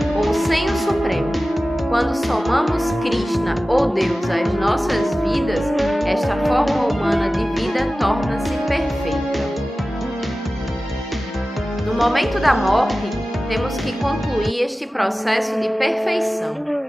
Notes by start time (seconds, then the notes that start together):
Already playing: C#3 F3 G#3 C#4 F4 G#4
0.01 C#2 C#4, kick, snare, closed hi-hat
0.23 C#2 D#4, snare, closed hi-hat
0.34 snare, closed hi-hat
0.45 C#2 C#4, kick, snare, closed hi-hat
0.56 F4
0.67 C#2 C#4 F4 G#4, snare, open hi-hat
0.78 F4, snare, closed hi-hat
0.90 C#2 G#3 C#4 F4 G#4, kick, closed hi-hat
1.12 C#3, kick, closed hi-hat
1.34 C#2 D#4, snare, closed hi-hat
1.57 C#2, kick, closed hi-hat
1.67 C#2
1.79 C#2 C#4, kick, closed hi-hat
2.01 C#2 C#4, closed hi-hat
2.23 C#2 G#3, snare, closed hi-hat
2.45 C#2 A#3 C#4 F4 G#4, closed hi-hat
2.68 A#1 A#3 C#4 F4, kick, closed hi-hat
2.90 A#2, closed hi-hat
3.12 A#1, snare, closed hi-hat
3.34 A#1, kick, closed hi-hat
3.45 A#1
3.56 A#1, kick, closed hi-hat
3.78 A#1, closed hi-hat
4.01 A#1, snare, closed hi-hat
4.23 A#1 A#3 C#4 F4, closed hi-hat
4.45 G#1 G#3 C4 F4, kick, closed hi-hat
4.68 G#2, kick, closed hi-hat
4.90 G#1 D#4, snare, closed hi-hat
5.12 G#1, kick, closed hi-hat
5.23 G#1
5.34 G#1 C#4, kick, closed hi-hat
5.56 G#1 C#4, closed hi-hat
5.79 G#1 G#3, snare, closed hi-hat
6.01 G#1 A#3, closed hi-hat
6.23 G#1 G#3 C4 D#4, kick, closed hi-hat
6.45 G#2, kick, closed hi-hat
6.68 G#1, snare, closed hi-hat
6.90 G#1 F5, kick, closed hi-hat
7.01 G#1
7.12 G#1 F#5, kick, closed hi-hat
7.34 G#1 G#5, kick, closed hi-hat
7.56 G#1 A#5, snare, closed hi-hat
7.68 G#5
7.79 G#1, closed hi-hat
8.01 C#2 G#3 C#4 F4 G#4 C#5 G#5, kick, closed hi-hat
8.23 C#3, kick, closed hi-hat
8.45 C#2 D#4, snare, closed hi-hat
8.68 C#2, kick, closed hi-hat
8.79 C#2
8.90 C#2 C#4, kick, closed hi-hat
9.12 C#2 C#4, closed hi-hat
9.34 C#2 G#3, snare, closed hi-hat
9.56 C#2 A#3, closed hi-hat
9.79 C2 G3 C4 E4 A#4 C5 G5, kick, closed hi-hat
10.01 C3, closed hi-hat
10.23 C2, snare, closed hi-hat
10.45 C2, kick, closed hi-hat
10.56 C2
10.68 C2, kick, closed hi-hat
10.89 C2, closed hi-hat
11.12 C2, snare, closed hi-hat
11.34 C2 G3 C4 E4, closed hi-hat
11.56 G#1 G#3 C4 F4 G#4 G#5, kick, closed hi-hat
11.79 G#2, kick, closed hi-hat
12.01 G#1 D#4, snare, closed hi-hat
12.23 G#1 C#4, kick, closed hi-hat
12.34 G#1
12.45 G#1 C4, kick, closed hi-hat
12.67 G#1, closed hi-hat
12.79 G#3
12.90 G#1, snare, closed hi-hat
13.12 G#1 A#3, closed hi-hat
13.34 G#1 G#3 A#3 D#4 A#4 G#5, kick, closed hi-hat
13.56 G#2, kick, closed hi-hat
13.79 G#1, snare, closed hi-hat
14.01 G#1 G#5, kick, closed hi-hat
14.12 G#1
14.23 G#1 A#5, kick, closed hi-hat
14.45 G#1, kick, closed hi-hat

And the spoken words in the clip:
ou sem o Supremo. Quando somamos Krishna ou Deus às nossas vidas, esta forma humana de vida torna-se perfeita. No momento da morte, temos que concluir este processo de perfeição.